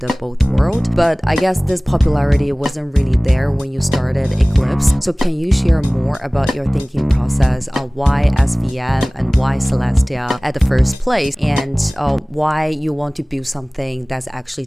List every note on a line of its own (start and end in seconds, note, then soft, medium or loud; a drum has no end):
0.08 cross-stick medium
0.08 closed hi-hat medium
0.40 0.68 C2 medium
0.40 kick medium
0.40 closed hi-hat medium
0.58 kick medium
0.73 1.00 A#1 medium
0.73 closed hi-hat medium
1.04 closed hi-hat medium
1.23 1.35 G#1 medium
1.36 cross-stick medium
1.36 closed hi-hat medium
1.56 1.67 F#1 medium
1.69 closed hi-hat medium
1.87 1.99 C#2 medium
2.01 2.42 C2 medium
2.01 kick medium
2.01 closed hi-hat medium
2.32 kick medium
2.32 closed hi-hat medium
2.52 muted fingered electric bass stroke soft
2.64 cross-stick medium
2.64 closed hi-hat medium
2.96 3.23 A#1 medium
2.96 kick medium
2.96 closed hi-hat medium
3.13 kick medium
3.28 3.55 G#1 medium
3.28 kick loud
3.28 closed hi-hat medium
3.59 closed hi-hat medium
3.78 4.25 F#1 medium
3.92 cross-stick medium
3.92 closed hi-hat medium
4.24 4.58 G#1 medium
4.24 open hi-hat medium
4.41 kick medium
4.56 4.97 C#2 medium
4.56 kick medium
4.56 closed hi-hat medium
4.87 kick medium
4.87 closed hi-hat medium
5.06 muted fingered electric bass stroke soft
5.19 cross-stick medium
5.19 closed hi-hat medium
5.51 5.78 C2 medium
5.51 kick medium
5.51 closed hi-hat medium
5.69 kick medium
5.84 6.10 A#1 medium
5.84 closed hi-hat medium
6.14 closed hi-hat medium
6.33 6.45 G#1 medium
6.47 cross-stick medium
6.47 closed hi-hat medium
6.66 6.77 C2 medium
6.80 closed hi-hat medium
6.97 7.09 D2 medium
6.97 cross-stick soft
7.11 7.52 C#2 medium
7.11 kick medium
7.11 closed hi-hat medium
7.42 kick medium
7.42 closed hi-hat medium
7.61 muted fingered electric bass stroke soft
7.74 cross-stick medium
7.74 closed hi-hat medium
8.06 8.33 C2 medium
8.06 kick medium
8.06 closed hi-hat medium
8.23 kick medium
8.37 8.66 A#1 medium
8.37 kick medium
8.37 closed hi-hat medium
8.69 closed hi-hat medium
8.89 9.01 G#1 medium
9.01 muted fingered electric bass stroke soft
9.01 cross-stick medium
9.01 closed hi-hat medium
9.20 9.32 A#1 medium
9.33 10.02 C2 medium
9.33 kick medium
9.33 closed hi-hat medium
9.65 closed hi-hat medium
9.97 kick medium
9.97 closed hi-hat medium
10.15 muted fingered electric bass stroke soft
10.28 cross-stick medium
10.28 closed hi-hat medium
10.61 10.89 C2 medium
10.61 kick medium
10.61 closed hi-hat medium
10.79 kick medium
10.93 closed hi-hat medium
11.24 muted fingered electric bass stroke soft
11.24 closed hi-hat medium
11.43 11.55 A#1 medium
11.56 cross-stick medium
11.56 closed hi-hat medium
11.74 11.87 G#1 medium
11.89 closed hi-hat medium
12.07 12.19 C#2 medium
12.07 cross-stick soft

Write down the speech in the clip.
the both world. But I guess this popularity wasn't really there when you started Eclipse. So can you share more about your thinking process on why SVM and why Celestia at the first place and uh, uh, why you want to build something that's actually